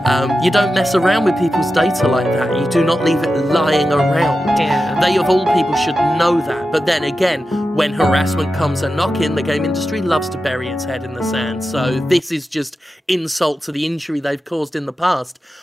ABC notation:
X:1
M:4/4
L:1/16
Q:1/4=59
K:F#m
V:1 name="Grand piano"
[fa] [^eg] [df] [ce] [df] [eg] [fa] [df] [Bd] [Ac] [GB] [Bd] [FB] [Ac] [Bd] [df] | [c^e] [fa] [eg] [fa] [eg] [df] [eg] [fa] [eg]8 | [cf]12 z4 |]
V:2 name="Grand piano" clef=bass
B,,2 F,2 D2 F,2 B,,2 F,2 D2 F,2 | C,2 G,2 ^E2 G2 E2 G2 E2 G,2 | F,,2 C,2 A,2 C2 F2 C2 A,2 C,2 |]